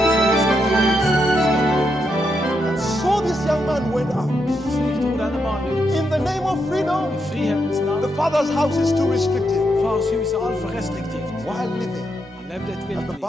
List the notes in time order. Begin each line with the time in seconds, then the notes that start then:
Already playing: A3
0.00 C2 G3 A3 E4 G4 A4 E5 G5 E6
0.32 D4 D5 D6
0.49 C4 C5 C6
0.67 G3 A3 E4 G4 A4 G5 G6
1.02 D2 D3 F#3 A3 D4 F#4 A4 F#5 F#6
1.35 E4 E5 E6
1.53 B3 B4 B5
1.70 C4 C5 C6
2.06 E2 E3 G3 B3 D4 E4 G4 D5 G5 D6
2.41 C4 C5 E5 C6
2.59 B3 B4 B5
2.77 C2 E3 A3 E4 A4 E5 A5
2.97 G3 G4 G5
3.14 D2 D3 F#3 A3 D4 F#4 A4 D5 F#5
3.25 D3
3.33 D3
3.41 D3
3.50 D3
3.55 D3 A3
3.66 D3
3.71 D3 C4
3.82 D3
3.89 D3 D4
3.97 D3
4.06 D3
4.10 D3 G3 A3
4.29 B1 B3
4.46 C2 C4
4.62 D2 B3 D4
4.98 B1 G3 B3
5.15 D2 D4
5.31 C2 E3 C4
5.66 G2 C3 G4
6.16 B1 B3
6.35 G1 C4 C5 G5
6.51 D4
6.68 D#3 D#4
7.01 C4
7.36 G3 D4 B4 D5
7.69 E3 G4
8.05 D3
8.37 G1 B3 D4 G5
8.71 G3 E4
9.04 F#4
9.38 A1 E3 G4 A4 C5 E5
9.89 A4
10.07 E3
10.40 A1 F#3 F#4 C5 F#5
10.58 E4
10.76 D4
10.94 C4
11.09 E3 B3 C5
11.27 A3
11.46 B1 D#3 F#3 B4 D#5 F#5
11.83 D#3
12.02 E3 E5
12.18 F#3 F#5
12.55 E1 E2 G3 B3 E4 G4 G5
12.74 G3 B3 E4 G4
12.90 E1 E2 G3 B3 E4 G4 F#5
13.09 G3 B3 E4 G4 E5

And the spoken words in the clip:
så mister toget sitt, sin frihet. And so this young man went out. Og slik dro denne mannen ut. In the name of I freedom, frihetens the navn. father's house is too restrictive Fars hus er altfor restriktivt. while living. Han levde et And vilt the liv.